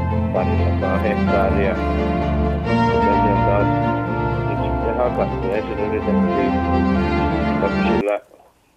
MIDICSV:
0, 0, Header, 1, 10, 480
1, 0, Start_track
1, 0, Key_signature, -1, "major"
1, 0, Tempo, 463320
1, 1322, Time_signature, 3, 2, 24, 8
1, 3712, Tempo, 487409
1, 6112, Tempo, 462250
1, 8178, End_track
2, 0, Start_track
2, 0, Title_t, "Flute section"
2, 0, Program_c, 0, 73
2, 848, Note_on_c, 0, 79, 56
2, 1069, Note_off_c, 0, 79, 0
2, 1311, Note_on_c, 0, 81, 64
2, 1538, Note_off_c, 0, 81, 0
2, 2744, Note_on_c, 0, 82, 75
2, 3667, Note_off_c, 0, 82, 0
2, 3718, Note_on_c, 0, 82, 56
2, 4182, Note_off_c, 0, 82, 0
2, 4193, Note_on_c, 0, 81, 51
2, 4667, Note_off_c, 0, 81, 0
2, 4679, Note_on_c, 0, 81, 47
2, 5147, Note_on_c, 0, 79, 46
2, 5151, Note_off_c, 0, 81, 0
2, 5395, Note_off_c, 0, 79, 0
2, 5640, Note_on_c, 0, 81, 58
2, 6555, Note_off_c, 0, 81, 0
2, 6585, Note_on_c, 0, 79, 55
2, 7072, Note_off_c, 0, 79, 0
2, 7077, Note_on_c, 0, 81, 63
2, 8178, Note_off_c, 0, 81, 0
2, 8178, End_track
3, 0, Start_track
3, 0, Title_t, "Oboe"
3, 0, Program_c, 1, 68
3, 844, Note_on_c, 1, 72, 62
3, 1011, Note_off_c, 1, 72, 0
3, 1314, Note_on_c, 1, 77, 69
3, 1484, Note_off_c, 1, 77, 0
3, 2742, Note_on_c, 1, 77, 76
3, 3666, Note_off_c, 1, 77, 0
3, 3708, Note_on_c, 1, 77, 65
3, 4177, Note_off_c, 1, 77, 0
3, 4187, Note_on_c, 1, 77, 52
3, 4665, Note_off_c, 1, 77, 0
3, 4676, Note_on_c, 1, 77, 50
3, 5159, Note_on_c, 1, 72, 50
3, 5173, Note_off_c, 1, 77, 0
3, 5401, Note_off_c, 1, 72, 0
3, 5641, Note_on_c, 1, 72, 63
3, 7036, Note_off_c, 1, 72, 0
3, 7085, Note_on_c, 1, 77, 67
3, 8178, Note_off_c, 1, 77, 0
3, 8178, End_track
4, 0, Start_track
4, 0, Title_t, "Violin section"
4, 0, Program_c, 2, 48
4, 120, Note_on_c, 2, 72, 45
4, 203, Note_off_c, 2, 72, 0
4, 364, Note_on_c, 2, 72, 51
4, 447, Note_off_c, 2, 72, 0
4, 602, Note_on_c, 2, 72, 46
4, 685, Note_off_c, 2, 72, 0
4, 847, Note_on_c, 2, 72, 57
4, 929, Note_off_c, 2, 72, 0
4, 1087, Note_on_c, 2, 72, 54
4, 1170, Note_off_c, 2, 72, 0
4, 1337, Note_on_c, 2, 74, 65
4, 1420, Note_off_c, 2, 74, 0
4, 1568, Note_on_c, 2, 74, 52
4, 1651, Note_off_c, 2, 74, 0
4, 1814, Note_on_c, 2, 74, 68
4, 1897, Note_off_c, 2, 74, 0
4, 2049, Note_on_c, 2, 74, 60
4, 2132, Note_off_c, 2, 74, 0
4, 2291, Note_on_c, 2, 74, 67
4, 2374, Note_off_c, 2, 74, 0
4, 2531, Note_on_c, 2, 74, 62
4, 2614, Note_off_c, 2, 74, 0
4, 2778, Note_on_c, 2, 74, 68
4, 2861, Note_off_c, 2, 74, 0
4, 3011, Note_on_c, 2, 74, 57
4, 3094, Note_off_c, 2, 74, 0
4, 3244, Note_on_c, 2, 74, 60
4, 3327, Note_off_c, 2, 74, 0
4, 3478, Note_on_c, 2, 74, 53
4, 3561, Note_off_c, 2, 74, 0
4, 3718, Note_on_c, 2, 74, 55
4, 3797, Note_off_c, 2, 74, 0
4, 3949, Note_on_c, 2, 74, 52
4, 4027, Note_off_c, 2, 74, 0
4, 4188, Note_on_c, 2, 72, 54
4, 4267, Note_off_c, 2, 72, 0
4, 4436, Note_on_c, 2, 72, 46
4, 4514, Note_off_c, 2, 72, 0
4, 4685, Note_on_c, 2, 72, 47
4, 4764, Note_off_c, 2, 72, 0
4, 4917, Note_on_c, 2, 72, 42
4, 4996, Note_off_c, 2, 72, 0
4, 5145, Note_on_c, 2, 72, 47
4, 5224, Note_off_c, 2, 72, 0
4, 5387, Note_on_c, 2, 72, 46
4, 5466, Note_off_c, 2, 72, 0
4, 5628, Note_on_c, 2, 72, 65
4, 7029, Note_off_c, 2, 72, 0
4, 7060, Note_on_c, 2, 74, 70
4, 8178, Note_off_c, 2, 74, 0
4, 8178, End_track
5, 0, Start_track
5, 0, Title_t, "Violin section"
5, 0, Program_c, 3, 48
5, 103, Note_on_c, 3, 69, 63
5, 186, Note_off_c, 3, 69, 0
5, 353, Note_on_c, 3, 67, 68
5, 594, Note_off_c, 3, 67, 0
5, 603, Note_on_c, 3, 65, 72
5, 835, Note_on_c, 3, 67, 72
5, 843, Note_off_c, 3, 65, 0
5, 956, Note_off_c, 3, 67, 0
5, 969, Note_on_c, 3, 65, 67
5, 1067, Note_on_c, 3, 67, 90
5, 1084, Note_off_c, 3, 65, 0
5, 1118, Note_off_c, 3, 67, 0
5, 1193, Note_on_c, 3, 67, 79
5, 1309, Note_on_c, 3, 65, 95
5, 1315, Note_off_c, 3, 67, 0
5, 1392, Note_off_c, 3, 65, 0
5, 1551, Note_on_c, 3, 62, 80
5, 1601, Note_off_c, 3, 62, 0
5, 1685, Note_on_c, 3, 64, 78
5, 1732, Note_off_c, 3, 64, 0
5, 1797, Note_on_c, 3, 65, 81
5, 2499, Note_off_c, 3, 65, 0
5, 2736, Note_on_c, 3, 70, 108
5, 3073, Note_off_c, 3, 70, 0
5, 3120, Note_on_c, 3, 69, 77
5, 3165, Note_off_c, 3, 69, 0
5, 3228, Note_on_c, 3, 67, 88
5, 3311, Note_off_c, 3, 67, 0
5, 3473, Note_on_c, 3, 65, 82
5, 3555, Note_off_c, 3, 65, 0
5, 3700, Note_on_c, 3, 62, 70
5, 3935, Note_on_c, 3, 65, 79
5, 3937, Note_off_c, 3, 62, 0
5, 4013, Note_off_c, 3, 65, 0
5, 4176, Note_on_c, 3, 62, 77
5, 4660, Note_off_c, 3, 62, 0
5, 4669, Note_on_c, 3, 60, 59
5, 5152, Note_on_c, 3, 64, 65
5, 5156, Note_off_c, 3, 60, 0
5, 5277, Note_off_c, 3, 64, 0
5, 5279, Note_on_c, 3, 67, 63
5, 5391, Note_on_c, 3, 69, 74
5, 5399, Note_off_c, 3, 67, 0
5, 5441, Note_off_c, 3, 69, 0
5, 5520, Note_on_c, 3, 70, 66
5, 5568, Note_off_c, 3, 70, 0
5, 5630, Note_on_c, 3, 72, 85
5, 5709, Note_off_c, 3, 72, 0
5, 5867, Note_on_c, 3, 69, 73
5, 5946, Note_off_c, 3, 69, 0
5, 6110, Note_on_c, 3, 67, 75
5, 6193, Note_off_c, 3, 67, 0
5, 6363, Note_on_c, 3, 65, 80
5, 6596, Note_off_c, 3, 65, 0
5, 6603, Note_on_c, 3, 67, 75
5, 6720, Note_off_c, 3, 67, 0
5, 6737, Note_on_c, 3, 65, 77
5, 6781, Note_off_c, 3, 65, 0
5, 6834, Note_on_c, 3, 67, 87
5, 6948, Note_off_c, 3, 67, 0
5, 6960, Note_on_c, 3, 67, 76
5, 7076, Note_off_c, 3, 67, 0
5, 7076, Note_on_c, 3, 65, 99
5, 7317, Note_off_c, 3, 65, 0
5, 7318, Note_on_c, 3, 62, 82
5, 7438, Note_off_c, 3, 62, 0
5, 7446, Note_on_c, 3, 64, 81
5, 7554, Note_on_c, 3, 65, 93
5, 7560, Note_off_c, 3, 64, 0
5, 7637, Note_off_c, 3, 65, 0
5, 7796, Note_on_c, 3, 67, 96
5, 8029, Note_off_c, 3, 67, 0
5, 8036, Note_on_c, 3, 70, 94
5, 8178, Note_off_c, 3, 70, 0
5, 8178, End_track
6, 0, Start_track
6, 0, Title_t, "Viola section"
6, 0, Program_c, 4, 48
6, 120, Note_on_c, 4, 60, 47
6, 124, Note_on_c, 4, 69, 45
6, 203, Note_off_c, 4, 60, 0
6, 207, Note_off_c, 4, 69, 0
6, 360, Note_on_c, 4, 69, 49
6, 365, Note_on_c, 4, 60, 50
6, 443, Note_off_c, 4, 69, 0
6, 448, Note_off_c, 4, 60, 0
6, 602, Note_on_c, 4, 60, 47
6, 606, Note_on_c, 4, 69, 47
6, 684, Note_off_c, 4, 60, 0
6, 689, Note_off_c, 4, 69, 0
6, 849, Note_on_c, 4, 60, 54
6, 851, Note_on_c, 4, 67, 57
6, 932, Note_off_c, 4, 60, 0
6, 934, Note_off_c, 4, 67, 0
6, 1094, Note_on_c, 4, 60, 56
6, 1094, Note_on_c, 4, 67, 56
6, 1177, Note_off_c, 4, 60, 0
6, 1177, Note_off_c, 4, 67, 0
6, 1315, Note_on_c, 4, 62, 65
6, 1321, Note_on_c, 4, 57, 67
6, 1398, Note_off_c, 4, 62, 0
6, 1403, Note_off_c, 4, 57, 0
6, 1560, Note_on_c, 4, 57, 58
6, 1560, Note_on_c, 4, 62, 58
6, 1643, Note_off_c, 4, 57, 0
6, 1643, Note_off_c, 4, 62, 0
6, 1808, Note_on_c, 4, 57, 62
6, 1808, Note_on_c, 4, 62, 58
6, 1890, Note_off_c, 4, 57, 0
6, 1891, Note_off_c, 4, 62, 0
6, 2052, Note_on_c, 4, 57, 56
6, 2054, Note_on_c, 4, 62, 61
6, 2135, Note_off_c, 4, 57, 0
6, 2137, Note_off_c, 4, 62, 0
6, 2287, Note_on_c, 4, 62, 65
6, 2291, Note_on_c, 4, 57, 61
6, 2370, Note_off_c, 4, 62, 0
6, 2374, Note_off_c, 4, 57, 0
6, 2517, Note_on_c, 4, 57, 65
6, 2521, Note_on_c, 4, 62, 63
6, 2600, Note_off_c, 4, 57, 0
6, 2604, Note_off_c, 4, 62, 0
6, 2749, Note_on_c, 4, 58, 68
6, 2753, Note_on_c, 4, 65, 67
6, 2832, Note_off_c, 4, 58, 0
6, 2836, Note_off_c, 4, 65, 0
6, 2994, Note_on_c, 4, 65, 59
6, 3000, Note_on_c, 4, 58, 60
6, 3077, Note_off_c, 4, 65, 0
6, 3083, Note_off_c, 4, 58, 0
6, 3234, Note_on_c, 4, 65, 58
6, 3236, Note_on_c, 4, 58, 55
6, 3317, Note_off_c, 4, 65, 0
6, 3318, Note_off_c, 4, 58, 0
6, 3477, Note_on_c, 4, 58, 54
6, 3478, Note_on_c, 4, 65, 57
6, 3560, Note_off_c, 4, 58, 0
6, 3560, Note_off_c, 4, 65, 0
6, 3715, Note_on_c, 4, 65, 52
6, 3719, Note_on_c, 4, 58, 52
6, 3794, Note_off_c, 4, 65, 0
6, 3797, Note_off_c, 4, 58, 0
6, 3951, Note_on_c, 4, 58, 54
6, 3953, Note_on_c, 4, 65, 50
6, 4030, Note_off_c, 4, 58, 0
6, 4032, Note_off_c, 4, 65, 0
6, 4200, Note_on_c, 4, 57, 50
6, 4205, Note_on_c, 4, 65, 49
6, 4278, Note_off_c, 4, 57, 0
6, 4284, Note_off_c, 4, 65, 0
6, 4439, Note_on_c, 4, 65, 47
6, 4440, Note_on_c, 4, 57, 45
6, 4518, Note_off_c, 4, 65, 0
6, 4519, Note_off_c, 4, 57, 0
6, 4686, Note_on_c, 4, 57, 44
6, 4687, Note_on_c, 4, 65, 42
6, 4765, Note_off_c, 4, 57, 0
6, 4766, Note_off_c, 4, 65, 0
6, 4926, Note_on_c, 4, 65, 43
6, 4931, Note_on_c, 4, 57, 45
6, 5004, Note_off_c, 4, 65, 0
6, 5009, Note_off_c, 4, 57, 0
6, 5167, Note_on_c, 4, 60, 45
6, 5168, Note_on_c, 4, 67, 43
6, 5246, Note_off_c, 4, 60, 0
6, 5247, Note_off_c, 4, 67, 0
6, 5410, Note_on_c, 4, 60, 47
6, 5411, Note_on_c, 4, 67, 45
6, 5489, Note_off_c, 4, 60, 0
6, 5490, Note_off_c, 4, 67, 0
6, 5649, Note_on_c, 4, 69, 55
6, 5654, Note_on_c, 4, 60, 59
6, 6560, Note_off_c, 4, 69, 0
6, 6611, Note_on_c, 4, 67, 57
6, 7043, Note_off_c, 4, 60, 0
6, 7052, Note_off_c, 4, 67, 0
6, 7090, Note_on_c, 4, 62, 67
6, 7096, Note_on_c, 4, 57, 61
6, 8178, Note_off_c, 4, 57, 0
6, 8178, Note_off_c, 4, 62, 0
6, 8178, End_track
7, 0, Start_track
7, 0, Title_t, "Clarinet"
7, 0, Program_c, 5, 71
7, 358, Note_on_c, 5, 60, 67
7, 839, Note_on_c, 5, 55, 63
7, 854, Note_off_c, 5, 60, 0
7, 1327, Note_on_c, 5, 57, 85
7, 1342, Note_off_c, 5, 55, 0
7, 2743, Note_off_c, 5, 57, 0
7, 2749, Note_on_c, 5, 58, 76
7, 3224, Note_on_c, 5, 62, 89
7, 3239, Note_off_c, 5, 58, 0
7, 4188, Note_off_c, 5, 62, 0
7, 4198, Note_on_c, 5, 57, 61
7, 5382, Note_off_c, 5, 57, 0
7, 6120, Note_on_c, 5, 60, 76
7, 7077, Note_on_c, 5, 62, 75
7, 7092, Note_off_c, 5, 60, 0
7, 8029, Note_off_c, 5, 62, 0
7, 8035, Note_on_c, 5, 65, 88
7, 8178, Note_off_c, 5, 65, 0
7, 8178, End_track
8, 0, Start_track
8, 0, Title_t, "French horn section"
8, 0, Program_c, 6, 60
8, 0, Note_on_c, 6, 57, 57
8, 0, Note_on_c, 6, 60, 49
8, 798, Note_off_c, 6, 60, 0
8, 801, Note_off_c, 6, 57, 0
8, 835, Note_on_c, 6, 60, 58
8, 840, Note_on_c, 6, 55, 57
8, 1309, Note_off_c, 6, 60, 0
8, 1311, Note_off_c, 6, 55, 0
8, 1317, Note_on_c, 6, 62, 61
8, 1319, Note_on_c, 6, 57, 65
8, 1788, Note_off_c, 6, 62, 0
8, 1789, Note_off_c, 6, 57, 0
8, 1804, Note_on_c, 6, 62, 72
8, 1808, Note_on_c, 6, 57, 70
8, 2734, Note_off_c, 6, 62, 0
8, 2736, Note_off_c, 6, 57, 0
8, 2747, Note_on_c, 6, 58, 75
8, 2752, Note_on_c, 6, 62, 73
8, 3693, Note_off_c, 6, 62, 0
8, 3704, Note_off_c, 6, 58, 0
8, 3714, Note_on_c, 6, 62, 55
8, 3716, Note_on_c, 6, 58, 54
8, 4180, Note_off_c, 6, 62, 0
8, 4181, Note_off_c, 6, 58, 0
8, 4202, Note_on_c, 6, 57, 51
8, 4202, Note_on_c, 6, 65, 54
8, 4671, Note_off_c, 6, 57, 0
8, 4682, Note_on_c, 6, 57, 55
8, 4683, Note_off_c, 6, 65, 0
8, 4905, Note_off_c, 6, 57, 0
8, 4913, Note_on_c, 6, 58, 58
8, 5157, Note_off_c, 6, 58, 0
8, 5160, Note_on_c, 6, 60, 59
8, 5269, Note_off_c, 6, 60, 0
8, 5396, Note_on_c, 6, 62, 60
8, 5505, Note_off_c, 6, 62, 0
8, 5633, Note_on_c, 6, 60, 59
8, 5640, Note_on_c, 6, 57, 52
8, 6555, Note_off_c, 6, 57, 0
8, 6591, Note_on_c, 6, 55, 55
8, 7032, Note_off_c, 6, 60, 0
8, 7074, Note_off_c, 6, 55, 0
8, 7082, Note_on_c, 6, 57, 71
8, 7082, Note_on_c, 6, 62, 65
8, 8178, Note_off_c, 6, 57, 0
8, 8178, Note_off_c, 6, 62, 0
8, 8178, End_track
9, 0, Start_track
9, 0, Title_t, "Cello section"
9, 0, Program_c, 7, 48
9, 115, Note_on_c, 7, 57, 67
9, 353, Note_on_c, 7, 55, 64
9, 355, Note_off_c, 7, 57, 0
9, 599, Note_off_c, 7, 55, 0
9, 605, Note_on_c, 7, 53, 67
9, 839, Note_off_c, 7, 53, 0
9, 839, Note_on_c, 7, 55, 63
9, 961, Note_off_c, 7, 55, 0
9, 962, Note_on_c, 7, 53, 58
9, 1083, Note_off_c, 7, 53, 0
9, 1086, Note_on_c, 7, 55, 68
9, 1133, Note_off_c, 7, 55, 0
9, 1197, Note_on_c, 7, 55, 72
9, 1317, Note_off_c, 7, 55, 0
9, 1322, Note_on_c, 7, 53, 83
9, 1560, Note_on_c, 7, 50, 74
9, 1561, Note_off_c, 7, 53, 0
9, 1676, Note_on_c, 7, 52, 71
9, 1678, Note_off_c, 7, 50, 0
9, 1795, Note_off_c, 7, 52, 0
9, 1799, Note_on_c, 7, 53, 77
9, 2514, Note_off_c, 7, 53, 0
9, 2749, Note_on_c, 7, 58, 85
9, 3080, Note_off_c, 7, 58, 0
9, 3099, Note_on_c, 7, 57, 74
9, 3148, Note_off_c, 7, 57, 0
9, 3227, Note_on_c, 7, 55, 78
9, 3463, Note_off_c, 7, 55, 0
9, 3474, Note_on_c, 7, 53, 69
9, 3557, Note_off_c, 7, 53, 0
9, 3711, Note_on_c, 7, 50, 61
9, 3943, Note_off_c, 7, 50, 0
9, 3945, Note_on_c, 7, 53, 69
9, 4182, Note_off_c, 7, 53, 0
9, 4188, Note_on_c, 7, 50, 66
9, 4666, Note_off_c, 7, 50, 0
9, 4673, Note_on_c, 7, 48, 48
9, 5148, Note_off_c, 7, 48, 0
9, 5158, Note_on_c, 7, 52, 54
9, 5279, Note_off_c, 7, 52, 0
9, 5284, Note_on_c, 7, 55, 46
9, 5331, Note_off_c, 7, 55, 0
9, 5411, Note_on_c, 7, 57, 59
9, 5457, Note_off_c, 7, 57, 0
9, 5527, Note_on_c, 7, 58, 62
9, 5637, Note_on_c, 7, 60, 77
9, 5642, Note_off_c, 7, 58, 0
9, 5876, Note_off_c, 7, 60, 0
9, 5878, Note_on_c, 7, 57, 74
9, 5956, Note_off_c, 7, 57, 0
9, 6114, Note_on_c, 7, 55, 71
9, 6350, Note_on_c, 7, 53, 70
9, 6352, Note_off_c, 7, 55, 0
9, 6594, Note_off_c, 7, 53, 0
9, 6595, Note_on_c, 7, 55, 64
9, 6713, Note_on_c, 7, 53, 60
9, 6716, Note_off_c, 7, 55, 0
9, 6762, Note_off_c, 7, 53, 0
9, 6826, Note_on_c, 7, 55, 71
9, 6934, Note_off_c, 7, 55, 0
9, 6947, Note_on_c, 7, 55, 69
9, 7070, Note_off_c, 7, 55, 0
9, 7071, Note_on_c, 7, 53, 78
9, 7305, Note_on_c, 7, 50, 79
9, 7315, Note_off_c, 7, 53, 0
9, 7431, Note_on_c, 7, 52, 73
9, 7432, Note_off_c, 7, 50, 0
9, 7480, Note_off_c, 7, 52, 0
9, 7545, Note_on_c, 7, 53, 78
9, 7785, Note_off_c, 7, 53, 0
9, 7792, Note_on_c, 7, 55, 82
9, 8027, Note_off_c, 7, 55, 0
9, 8031, Note_on_c, 7, 58, 91
9, 8178, Note_off_c, 7, 58, 0
9, 8178, End_track
10, 0, Start_track
10, 0, Title_t, "Double bass section"
10, 0, Program_c, 8, 48
10, 0, Note_on_c, 8, 41, 64
10, 300, Note_off_c, 8, 41, 0
10, 359, Note_on_c, 8, 41, 63
10, 785, Note_off_c, 8, 41, 0
10, 842, Note_on_c, 8, 40, 66
10, 1265, Note_off_c, 8, 40, 0
10, 1325, Note_on_c, 8, 38, 73
10, 1745, Note_off_c, 8, 38, 0
10, 1799, Note_on_c, 8, 38, 76
10, 2221, Note_off_c, 8, 38, 0
10, 2275, Note_on_c, 8, 38, 89
10, 2694, Note_off_c, 8, 38, 0
10, 2752, Note_on_c, 8, 34, 75
10, 3170, Note_off_c, 8, 34, 0
10, 3225, Note_on_c, 8, 34, 74
10, 3654, Note_off_c, 8, 34, 0
10, 3718, Note_on_c, 8, 34, 66
10, 4135, Note_off_c, 8, 34, 0
10, 4191, Note_on_c, 8, 36, 58
10, 4620, Note_off_c, 8, 36, 0
10, 4684, Note_on_c, 8, 36, 57
10, 5107, Note_off_c, 8, 36, 0
10, 5163, Note_on_c, 8, 36, 62
10, 5587, Note_off_c, 8, 36, 0
10, 5650, Note_on_c, 8, 41, 59
10, 6560, Note_off_c, 8, 41, 0
10, 6597, Note_on_c, 8, 40, 66
10, 7077, Note_on_c, 8, 38, 73
10, 7078, Note_off_c, 8, 40, 0
10, 8178, Note_off_c, 8, 38, 0
10, 8178, End_track
0, 0, End_of_file